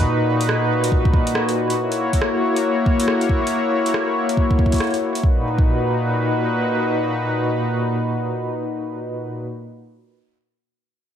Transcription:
Already playing: A#2 D#4 F#4 B4
0.02 kick
0.41 closed hi-hat
0.49 cross-stick
0.84 closed hi-hat
0.92 kick
1.05 kick
1.13 kick
1.27 closed hi-hat
1.35 cross-stick
1.49 closed hi-hat
1.70 closed hi-hat
1.78 A#3 E4 C#5
1.92 closed hi-hat
2.13 kick, closed hi-hat
2.22 cross-stick
2.56 closed hi-hat
2.86 kick
3.00 closed hi-hat
3.08 cross-stick
3.21 closed hi-hat
3.29 kick
3.47 closed hi-hat
3.86 closed hi-hat
3.94 cross-stick
4.29 closed hi-hat
4.37 kick
4.51 kick
4.59 kick
4.66 kick
4.72 kick, closed hi-hat
4.74 closed hi-hat
4.76 closed hi-hat
4.78 cross-stick, closed hi-hat
4.84 closed hi-hat
4.87 closed hi-hat
4.90 closed hi-hat
4.94 closed hi-hat
5.15 closed hi-hat
5.24 A#2 D#4 F#4 B4, kick
5.58 kick

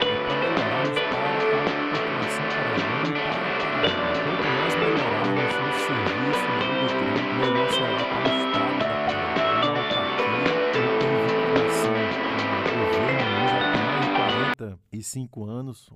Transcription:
0.01 D2 D3 F#3 A3 D4 B4, kick, closed hi-hat
0.28 D3 F#3 A3 D4, closed hi-hat
0.42 A1 C5
0.55 D3 F#3 A3 D4, kick, snare, closed hi-hat
0.69 F#3 A3 D4
0.83 D3, muted overdriven electric guitar stroke, closed hi-hat
0.96 F#3 A3 D4 B4
1.11 C2 A4, kick, closed hi-hat
1.24 F#3 A3 D4
1.37 D3 F#3 A3 D4, closed hi-hat
1.51 D2 F#3 A3 D4
1.65 D3 F#3 A3 D4, kick, snare, closed hi-hat
1.78 F#3 A3 D4
1.92 A1 D3 F#3 A3 D4, closed hi-hat
2.19 D2 D3 F#3 A3 D4, kick, closed hi-hat
2.46 D3 F#3 A3 D4
2.50 closed hi-hat
2.62 A1
2.74 D3 F#3 A3 D4, kick, snare, closed hi-hat
2.88 F#3 A3 D4
3.03 D3, muted overdriven electric guitar stroke, closed hi-hat
3.15 F#3 A3 D4
3.31 C2, kick, closed hi-hat
3.43 F#3 A3 D4
3.57 D3 F#3 A3 D4, closed hi-hat
3.71 D2 F#3 A3 D4
3.84 B1 D3 F#3 A3 D4 D5, kick, snare, closed hi-hat
3.99 F#3 A3 D4
4.13 A1 D3 F#3 A3 D4, closed hi-hat
4.28 D5
4.39 G1 G2 D3 G3 B3 B4, kick, crash
4.44 D4
4.67 D3 G3 B3 D4, closed hi-hat
4.82 D2 A4
4.95 G2 D3 G3 B3 D4 B4, kick, snare, closed hi-hat
5.09 G3 B3 D4
5.23 G2, muted overdriven electric guitar stroke, closed hi-hat
5.36 G3 B3 D4 A4
5.50 E1 B4, kick, closed hi-hat
5.63 G3 B3 D4
5.77 D3 G3 B3 D4, closed hi-hat
5.91 G1 G3 B3 D4
6.06 G2 D3 G3 B3 D4, kick, snare, closed hi-hat
6.19 G3 B3 D4
6.32 B1 D3 G3 B3 D4 B4, closed hi-hat
6.60 C2 C3 G3 C4 E4 C5, kick, closed hi-hat
6.88 C3 G3 C4 E4, closed hi-hat
7.01 G2
7.14 C3 G3 C4 E4, kick, snare, closed hi-hat
7.29 G3 C4 E4
7.42 C3 B4, muted overdriven electric guitar stroke, closed hi-hat
7.55 G3 C4 E4
7.71 A1 C5, kick, closed hi-hat
7.83 G3 C4 E4
7.96 C3 G3 C4 E4 D5, closed hi-hat
8.11 C2 G3 C4 E4
8.24 C3 G3 C4 E4 E5, kick, snare, closed hi-hat
8.38 G3 C4 E4
8.52 G2 C3 G3 C4 E4, closed hi-hat
8.79 D2 D3 A3 D4 F#4 E5, kick, closed hi-hat
9.07 D3 A3 D4 F#4 F#5, closed hi-hat
9.22 A1
9.34 D3 A3 D4 F#4 E5, kick, snare, closed hi-hat
9.48 A3 D4 F#4
9.63 D3 D5, muted overdriven electric guitar stroke, closed hi-hat
9.76 A3 D4 F#4
9.90 C2 D5, kick, closed hi-hat
10.04 A3 D4 F#4
10.17 D3 A3 D4 F#4 B4, closed hi-hat
10.31 A#1 A3 D4 F#4
10.44 D3 A3 D4 F#4, kick, snare, closed hi-hat
10.58 A3 D4 F#4
10.72 A1 A2 E3 A3 C4 E4 A4, closed hi-hat
10.98 A1 A2 E3 A3 C4 E4, kick, closed hi-hat
11.27 E3 A3 C4 E4, closed hi-hat
11.43 E2
11.54 A2 E3 A3 C4 E4, kick, snare, closed hi-hat
11.68 A3 C4 E4
11.82 A2, muted overdriven electric guitar stroke, closed hi-hat
11.95 A3 C4 E4
12.11 F#1, kick, closed hi-hat
12.23 A3 C4 E4
12.37 E3 A3 C4 E4, closed hi-hat
12.51 A1 A3 C4 E4
12.64 A2 E3 A3 C4 E4, kick, snare, closed hi-hat
12.68 A4
12.78 A3 C4 E4
12.92 A1 E3 A3 C4 E4, closed hi-hat
13.09 C5
13.19 G1 G2 D3 G3 B3 D4 G5, kick, closed hi-hat
13.47 D3 G3 B3 D4, closed hi-hat
13.61 D2 F#5
13.74 G2 D3 G3 B3 D4, kick, snare, closed hi-hat
13.88 G3 B3 D4
14.01 G2 G3, muted overdriven electric guitar stroke, closed hi-hat
14.15 G3 B3 D4 G5
14.28 E1 B3 F#5, kick, closed hi-hat
14.42 G3 B3 D4

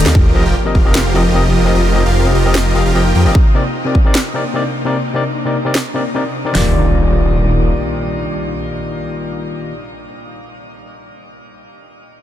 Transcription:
Already playing: D#3 A3 A#3 G4 A4 D5
0.00 closed hi-hat
0.06 D#2 D#3 D#4 G4 D5 F5, snare
0.15 F1 C3 F3 A#3 D#4 F4 G4 A#4 D#5, kick, sub drop
0.34 F3 C4 G4 A#4 D#5
0.46 F1 F3 F4 G4 A#4 G5
0.65 F3 C4 G4 A#4 D#5
0.75 F1 F3 F4 G4 A#4 F5, kick
0.85 F3 C4 G4 A#4 D#5
0.95 snare
1.14 F1 F3 C4 F4 G4 A#4 D#5
1.34 F3 C4 G4 A#4 D#5
1.65 F3 C4 G4 A#4 D#5
1.75 F1 F3 F4 G4 A#4 D#5
1.94 F3 C4 G4 A#4 D#5
2.06 F1 F3 F4 G4 A#4 F5
2.25 F3 C4 G4 A#4 D#5
2.35 F1 F3 F4 G4 A#4 D#5
2.45 F3 C4 G4 A#4 D#5
2.55 snare
2.74 F1 F3 C4 F4 G4 A#4 D#5 F5
2.86 F1 F3 F4 G4 A#4 F5
2.94 F1 F3 C4 F4 G4 A#4 D#5 G5
3.15 F2 F3 F4 G4 A#4 G5
3.25 F1 F3 C4 F4 G4 A#4 D5 D#5
3.35 D4, kick
3.54 C3 C4 D#4 A#4 D5
3.85 C3 C4 D#4 A#4 D5
3.95 kick
4.05 C3 C4 D#4 A#4 D5
4.15 snare
4.34 C3 C4 D#4 A#4 D5
4.54 C3 C4 D#4 A#4 D5
4.85 C3 C4 D#4 A#4 D5
5.14 C3 C4 D#4 A#4 D5
5.45 C3 C4 D#4 A#4 D5
5.65 C3 C4 D#4 A#4 D5
5.75 snare
5.94 C3 C4 D#4 A#4 D5
6.14 C3 C4 D#4 A#4 D5
6.45 C3 C4 D#4 A#4 D5
6.52 D#1 A#2 D#3 G3 A#3 D4 D#4 F4, snare, open hi-hat, impact
6.56 G4 D5

